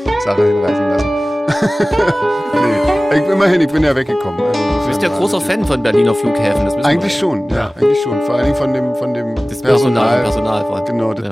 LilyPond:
<<
  \new Staff \with { instrumentName = "Resonator guitar played with a steel bar" } { \time 12/8 \key e \mixolydian \tempo 4. = 64 b'4 gis'8 d''4. b'4 b'8 gis'4.~ | gis'8 r1 r4. | r1. | }
  \new Staff \with { instrumentName = "Steel-string acoustic guitar" } { \time 12/8 \key e \mixolydian << { r8 gis'8 d'2~ d'8 gis'8 d'2 | r8 gis'8 b16 d'2~ d'16 gis'8 d'2 | r8 gis'8 d'2~ d'8 gis'8 d'2 | } \\ { e,4 r8 e,4 r8 e,4 r8 e,4 r8 | e,4 r8 e,4 r8 e,4 r8 e,4 r8 | e,4 r8 e,4 r8 e,4 r8 e,4 r8 | } >> }
  \new DrumStaff \with { instrumentName = "Drums" } \drummode { \time 12/8 bd4. bd4. bd4. bd4. | bd4. bd4. bd4. bd4. | bd4. bd4. bd4. bd4. | }
>>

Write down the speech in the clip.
Sachen hinreißen lassen. nee, ich, immerhin, ich bin ja weggekommen, also Du insofern. bist ja großer das Fan von Berliner Flughäfen, das wissen Eigentlich wir. schon, ja, Ja. eigentlich schon. Vor allen Dingen von dem, von dem Das Personal, Personal. Personal vor allem. Genau, das Ja.